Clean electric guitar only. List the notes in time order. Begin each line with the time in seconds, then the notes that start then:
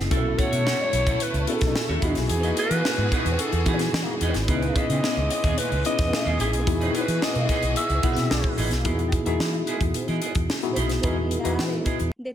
0.11 E4 A4 C#5 E5
0.38 E4 A4 C#5 F#5
0.51 E4 A4 C#5 E5
0.65 E4 A4 C#5 F#5
0.79 muted clean electric guitar stroke
0.93 muted clean electric guitar stroke
1.06 E4 A4 C#5 F#5
1.20 muted clean electric guitar stroke
1.34 muted clean electric guitar stroke
1.61 muted clean electric guitar stroke
1.75 muted clean electric guitar stroke
1.89 E4 A4 C#5 E5
2.02 D#4 G#4 B4 D#5
2.16 muted clean electric guitar stroke
2.30 muted clean electric guitar stroke
2.43 D#4 G#4 B4 D#5
2.57 D#4 G#4 B4 D#5
2.71 muted clean electric guitar stroke
2.85 muted clean electric guitar stroke
2.99 muted clean electric guitar stroke
3.12 D#4 G#4 B4 D#5
3.26 muted clean electric guitar stroke
3.53 muted clean electric guitar stroke
3.67 D#4 G#4 B4 F#5
3.81 muted clean electric guitar stroke
3.94 muted clean electric guitar stroke
4.08 muted clean electric guitar stroke
4.21 D#4 G#4 B4 D#5
4.35 muted clean electric guitar stroke
4.48 B3 E4 G#4 D#5
4.76 B3 E4 G#4 E5
4.89 B3 E4 G#4 D#5
5.03 B3 E4 G#4 E5
5.17 muted clean electric guitar stroke
5.31 muted clean electric guitar stroke
5.44 B3 E4 G#4 E5
5.57 muted clean electric guitar stroke
5.71 muted clean electric guitar stroke
5.98 muted clean electric guitar stroke
6.12 muted clean electric guitar stroke
6.25 B3 E4 G#4 D#5
6.39 B3 E4 G#4 D#5
6.53 muted clean electric guitar stroke
6.67 muted clean electric guitar stroke
6.81 D#4 G#4 B4 D#5
6.94 D#4 G#4 B4 D#5
7.08 muted clean electric guitar stroke
7.22 muted clean electric guitar stroke
7.36 muted clean electric guitar stroke
7.49 D#4 G#4 B4 D#5
7.63 muted clean electric guitar stroke
7.90 muted clean electric guitar stroke
8.03 D#4 G#4 B4 F#5
8.16 muted clean electric guitar stroke
8.30 muted clean electric guitar stroke
8.43 muted clean electric guitar stroke
8.57 D#4 G#4 B4 D#5
8.71 muted clean electric guitar stroke
8.84 B3 E4 G#4 D#5
8.98 muted clean electric guitar stroke
9.12 muted clean electric guitar stroke
9.26 B3 E4 G#4 E5
9.53 muted clean electric guitar stroke
9.67 B3 E4 G#4 D#5
9.81 muted clean electric guitar stroke
9.95 muted clean electric guitar stroke
10.08 B3 E4 G#4 D#5
10.22 B3 E4 G#4 D#5
10.35 muted clean electric guitar stroke
10.62 muted clean electric guitar stroke
10.75 B3 E4 G#4 D#5
10.90 muted clean electric guitar stroke
11.04 B3 E4 G#4 D#5
11.18 muted clean electric guitar stroke
11.31 muted clean electric guitar stroke
11.44 B3 E4 G#4 D#5
11.72 muted clean electric guitar stroke
11.85 B3 E4 G#4 D#5
11.99 muted clean electric guitar stroke